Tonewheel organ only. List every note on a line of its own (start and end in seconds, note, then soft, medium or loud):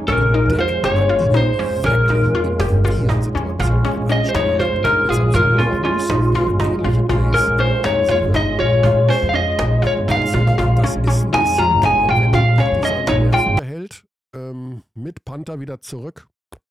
0.07 3.55 G#3 medium
0.07 3.56 C#4 medium
0.07 3.56 F4 medium
3.58 7.05 G#3 medium
3.58 7.06 C#4 medium
3.58 7.07 F4 medium
7.08 10.55 G#3 medium
7.08 10.56 C#4 medium
7.08 10.56 F4 medium
10.57 13.59 G#3 medium
10.57 13.59 C#4 medium
10.57 13.59 F4 medium